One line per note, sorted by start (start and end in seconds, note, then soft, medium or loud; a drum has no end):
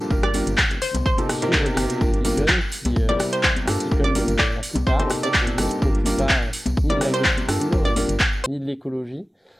0.10 0.42 G1 loud
0.10 0.25 G2 loud
0.10 0.25 A#3 medium
0.10 0.25 D4 medium
0.10 0.25 F4 medium
0.10 0.25 G4 medium
0.10 0.25 A#4 loud
0.10 kick loud
0.10 tambourine medium
0.23 0.37 D5 medium
0.23 cross-stick medium
0.23 closed hi-hat soft
0.34 0.49 G2 medium
0.34 0.49 A#3 medium
0.34 0.49 D4 medium
0.34 0.49 F4 medium
0.34 0.49 G4 medium
0.34 0.49 A#4 medium
0.34 open hi-hat loud
0.34 tambourine medium
0.34 high conga medium
0.47 0.56 G1 medium
0.47 closed hi-hat medium
0.47 tambourine soft
0.58 kick loud
0.58 clap loud
0.58 tambourine soft
0.71 closed hi-hat soft
0.71 tambourine soft
0.82 0.97 C5 loud
0.82 open hi-hat loud
0.82 tambourine medium
0.94 1.03 C2 medium
0.94 closed hi-hat medium
0.94 tambourine soft
0.94 high conga medium
1.06 1.73 C5 medium
1.06 kick loud
1.06 tambourine soft
1.18 1.40 C3 medium
1.18 1.40 A#3 medium
1.18 1.40 C4 medium
1.18 1.40 D#4 medium
1.18 1.40 G4 medium
1.18 1.40 A4 medium
1.18 closed hi-hat medium
1.18 tambourine soft
1.18 high conga medium
1.29 cross-stick medium
1.29 open hi-hat loud
1.29 tambourine medium
1.42 1.98 C3 loud
1.42 1.98 A#3 medium
1.42 1.98 C4 medium
1.42 1.98 D#4 medium
1.42 1.98 G4 medium
1.42 1.98 A#4 loud
1.42 closed hi-hat medium
1.42 tambourine soft
1.53 kick loud
1.53 clap loud
1.53 tambourine medium
1.66 closed hi-hat medium
1.66 tambourine soft
1.66 high conga medium
1.77 1.87 G1 medium
1.77 cross-stick medium
1.77 open hi-hat loud
1.77 tambourine loud
1.90 closed hi-hat medium
1.90 tambourine soft
2.01 2.33 G1 loud
2.01 2.16 G2 medium
2.01 2.16 A#3 medium
2.01 2.16 D4 medium
2.01 2.16 F4 medium
2.01 2.16 G4 medium
2.01 2.16 A#4 loud
2.01 kick loud
2.01 tambourine medium
2.14 closed hi-hat soft
2.25 2.40 G2 medium
2.25 2.40 A#3 medium
2.25 2.40 D4 medium
2.25 2.40 F4 medium
2.25 2.40 G4 medium
2.25 2.40 A#4 medium
2.25 open hi-hat loud
2.25 tambourine loud
2.25 high conga medium
2.37 2.46 G1 medium
2.37 closed hi-hat medium
2.37 tambourine soft
2.48 kick loud
2.48 clap loud
2.48 tambourine soft
2.61 tambourine soft
2.72 open hi-hat loud
2.72 tambourine loud
2.85 2.94 C2 medium
2.85 closed hi-hat medium
2.85 tambourine soft
2.85 high conga loud
2.96 kick loud
2.96 tambourine medium
3.09 3.65 C3 medium
3.09 3.65 G3 medium
3.09 3.65 C4 medium
3.09 3.65 E4 medium
3.09 3.65 G4 medium
3.09 3.65 A#4 medium
3.09 3.23 D5 loud
3.09 closed hi-hat medium
3.09 high conga medium
3.19 cross-stick medium
3.19 open hi-hat loud
3.19 tambourine medium
3.32 3.40 C5 medium
3.32 closed hi-hat medium
3.32 tambourine soft
3.43 3.52 C5 medium
3.43 kick loud
3.43 clap loud
3.43 tambourine medium
3.56 closed hi-hat medium
3.56 tambourine soft
3.56 high conga medium
3.67 3.77 G2 medium
3.67 3.88 G2 medium
3.67 3.88 A#3 medium
3.67 3.88 D4 medium
3.67 3.88 F4 medium
3.67 3.88 G4 medium
3.67 3.88 A4 medium
3.67 cross-stick medium
3.67 open hi-hat loud
3.67 tambourine medium
3.80 closed hi-hat medium
3.80 tambourine soft
3.91 4.23 G1 loud
3.91 4.06 G2 loud
3.91 4.06 A#3 medium
3.91 4.06 D4 medium
3.91 4.06 F4 medium
3.91 4.06 G4 medium
3.91 4.06 A#4 loud
3.91 kick loud
3.91 tambourine medium
4.04 4.18 D5 medium
4.04 closed hi-hat soft
4.15 4.30 G2 medium
4.15 4.30 A#3 medium
4.15 4.30 D4 medium
4.15 4.30 F4 medium
4.15 4.30 G4 medium
4.15 4.30 A#4 medium
4.15 open hi-hat loud
4.15 tambourine loud
4.15 high conga medium
4.28 4.37 G1 medium
4.28 closed hi-hat medium
4.28 tambourine soft
4.39 4.54 D5 medium
4.39 kick loud
4.39 clap loud
4.39 tambourine medium
4.52 tambourine soft
4.63 open hi-hat loud
4.63 tambourine loud
4.75 4.84 C2 medium
4.75 closed hi-hat medium
4.75 tambourine soft
4.75 high conga loud
4.87 4.95 C5 medium
4.87 kick loud
4.87 tambourine medium
4.99 5.55 C3 medium
4.99 5.55 A#3 medium
4.99 5.55 C4 medium
4.99 5.55 D#4 medium
4.99 5.55 G4 medium
4.99 5.55 A4 medium
4.99 5.07 C5 medium
4.99 closed hi-hat medium
4.99 high conga medium
5.10 cross-stick medium
5.10 open hi-hat loud
5.10 tambourine medium
5.23 5.58 D5 loud
5.23 closed hi-hat medium
5.23 tambourine soft
5.34 kick loud
5.34 clap loud
5.34 tambourine medium
5.47 closed hi-hat medium
5.47 tambourine soft
5.47 high conga medium
5.58 5.68 G1 medium
5.58 5.79 G2 medium
5.58 5.79 A#3 medium
5.58 5.79 C4 medium
5.58 5.79 D#4 medium
5.58 5.79 G4 medium
5.58 5.79 A4 medium
5.58 cross-stick medium
5.58 open hi-hat loud
5.58 tambourine loud
5.70 closed hi-hat medium
5.70 tambourine soft
5.82 6.14 G1 loud
5.82 5.97 G2 loud
5.82 5.97 A#3 medium
5.82 5.97 D4 medium
5.82 5.97 F4 medium
5.82 5.97 G4 medium
5.82 5.97 A#4 loud
5.82 kick loud
5.82 tambourine medium
5.95 closed hi-hat soft
6.05 6.21 G2 medium
6.05 6.21 A#3 medium
6.05 6.21 D4 medium
6.05 6.21 F4 medium
6.05 6.21 G4 medium
6.05 6.21 A#4 loud
6.05 open hi-hat loud
6.05 tambourine loud
6.05 high conga medium
6.18 6.27 G1 medium
6.18 closed hi-hat medium
6.18 tambourine soft
6.29 kick loud
6.29 clap loud
6.29 tambourine medium
6.42 tambourine soft
6.53 open hi-hat loud
6.53 tambourine loud
6.66 6.75 C2 medium
6.66 closed hi-hat medium
6.66 tambourine soft
6.66 high conga loud
6.77 kick loud
6.77 tambourine medium
6.89 7.46 C3 medium
6.89 7.46 G3 medium
6.89 7.46 C4 medium
6.89 7.46 E4 medium
6.89 7.46 G4 medium
6.89 7.46 A#4 medium
6.89 7.04 D5 medium
6.89 closed hi-hat medium
6.89 high conga medium
7.01 cross-stick medium
7.01 open hi-hat loud
7.01 tambourine medium
7.13 7.21 C5 loud
7.13 closed hi-hat medium
7.13 tambourine soft
7.24 7.33 C5 medium
7.24 kick loud
7.24 clap loud
7.24 tambourine medium
7.37 closed hi-hat medium
7.37 tambourine soft
7.37 high conga medium
7.49 7.69 G2 medium
7.49 7.58 G2 medium
7.49 7.69 A#3 medium
7.49 7.69 D4 medium
7.49 7.69 F4 medium
7.49 7.69 G4 medium
7.49 7.69 A4 medium
7.49 cross-stick medium
7.49 open hi-hat loud
7.49 tambourine loud
7.61 closed hi-hat medium
7.61 tambourine soft
7.72 8.04 G1 loud
7.72 7.87 G2 loud
7.72 7.87 A#3 medium
7.72 7.87 D4 medium
7.72 7.87 F4 medium
7.72 7.87 G4 medium
7.72 7.87 A#4 loud
7.72 kick loud
7.72 tambourine medium
7.85 7.99 D5 medium
7.85 closed hi-hat soft
7.85 tambourine soft
7.96 8.11 G2 medium
7.96 8.11 A#3 medium
7.96 8.11 D4 medium
7.96 8.11 F4 medium
7.96 8.11 G4 medium
7.96 8.11 A#4 medium
7.96 open hi-hat loud
7.96 tambourine medium
7.96 high conga medium
8.09 8.17 G1 medium
8.09 closed hi-hat medium
8.09 tambourine soft
8.20 kick loud
8.20 clap loud
8.20 tambourine medium
8.33 tambourine soft